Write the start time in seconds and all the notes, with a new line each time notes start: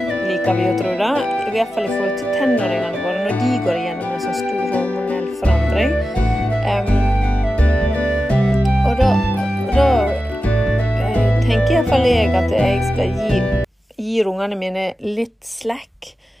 Already playing: E5
0.07 E3 B3 C4 D5
0.11 E4
0.31 E5
0.44 A2 E3 B3 C4 E4 F#5
0.79 E3 B3 C4 E4 E5
1.11 E3 G5 A5
1.16 G3 B3 G4 G5
1.38 G3 B3 G4
1.51 E3 G3 B3 G4 F#5
1.72 E5
1.86 E3 G3 B3 G4 D5
1.90 D5
2.22 E3 G3 B3 G4 D5
2.44 G3 B3 G4
2.57 D2 A2 D3 G3 A3 G4 E5
2.81 D3 G3 A3 G4
2.92 D3 G3 A3 G4 D5
3.28 D2 A2 D3 A3 D4 F#4 F#5
3.64 D3 A3 D4 F#4 E5
3.75 F#5
3.98 G3 B3 D4 G5
4.03 G4
4.23 B3 D4 G4
4.35 G3 B3 D4 G4
4.58 B3 D4 G4
4.72 G3 B3 D4 G4
5.07 G3 B3 D4 G4
5.31 B3 D4 G4
5.44 D2 A2 E3 A3 D4 F#4 E5
5.67 E3 A3 D4 F#4
5.79 E3 A3 D4 F#4 D5
6.00 E5
6.14 A1 D2 A2 E3 A3 D4 F#4 F#5
6.36 A1 F#5
6.50 E3 A3 D4 F#4 E5
6.72 F#5
6.85 G1 G3 A3 B3 D4 G5
7.09 A3 B3 D4
7.21 G3 A3 B3 D4 F#5
7.44 E5
7.58 D2 G3 A3 B3 D4 D5
7.69 E5
7.81 D2 D5
7.89 G3 D5 E5
7.94 A3 B3 D4 D5
8.16 A3 B3 D4
8.29 C2 C3 E3 G3 C4 G4 E5
8.41 F#5
8.52 G3 C4 G4 E5
8.65 E3 G3 C4 G4 G5
9.00 G2 C3 E3 G3 C4 G4 A5
9.23 G2 A5
9.36 E3 G3 C4 G4 G5
9.59 G3 C4 G4
9.67 G5
9.72 D2 A2 D3 A3 D4 F#4 F#5
9.94 D3 A3 D4 F#4
10.07 D3 A3 D4 F#4 E5
10.29 D3 A3 D4 F#4
10.42 A1 D2 A2 D3 A3 D4 F#4 D5
10.66 A1
10.78 D3 A3 D4 F#4 E5
11.02 F#5
11.14 A1 A2 E3 B3 C4 E4 E5
11.36 B3 C4 E4
11.50 E3 B3 C4 E4 D5
11.73 B3 C4 E4
11.85 E2 A2 E3 B3 C4 E4 F#5
12.10 E2
12.21 E3 B3 C4 E4 E5
12.57 E1 E3 G3 B3 G4 G5
12.80 G3 B3 G4
12.93 E3 G3 B3 G4
13.16 E5
13.29 B1 E3 G3 B3 G4 D5
13.52 B1 E5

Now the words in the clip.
liker vi å tro, da. I hvert fall i forhold til tenåringene våre, når de går igjennom en sånn stor hormonell forandring. Um, og da, og da eh, tenker iallfall jeg at jeg skal gi, gi ungene mine litt slack.